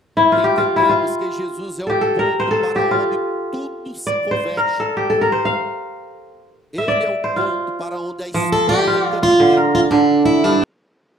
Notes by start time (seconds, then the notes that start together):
0.17 E4
0.32 F4
0.44 G4
0.58 F4
0.76 E4
0.89 F4
1.87 G4 A4
2.01 A4
2.19 A#4
2.40 C5
2.51 A4
2.76 G4
2.91 F4
4.07 D5
4.31 C5
4.57 A#4
4.80 A4
4.97 G4
5.10 A4
5.21 A#4
5.32 C5
5.45 F5
6.78 E5
6.88 D5
7.24 C5
7.36 F4
8.34 F3
8.52 A4
8.69 G4 D5
8.87 F4
9.22 F4
9.40 D3
9.57 A#4
9.75 F4
9.91 D3 D4
10.26 E4
10.44 G2 D4
10.52 A5